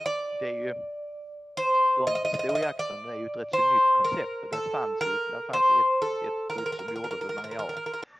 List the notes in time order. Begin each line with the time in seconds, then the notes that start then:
0.06 D5
1.57 C5
2.07 D#5
2.15 D#5
2.24 D#5
2.34 D#5
2.39 D#5
2.49 D#5
2.55 D#5
2.62 D#5
2.79 D5
3.53 C5
4.05 A#4
4.53 A4
5.01 A#4
5.53 C5
6.02 A4
6.50 A#4
6.58 A#4
6.66 A#4
6.72 A#4
6.79 A#4
6.88 A#4
6.96 A#4
7.04 A#4
7.11 A#4
7.21 A#4
7.29 A#4
7.38 A#4
7.44 A#4
7.51 A#4
7.59 A#4
7.69 A#4
7.77 A#4
7.86 A#4
7.94 A#4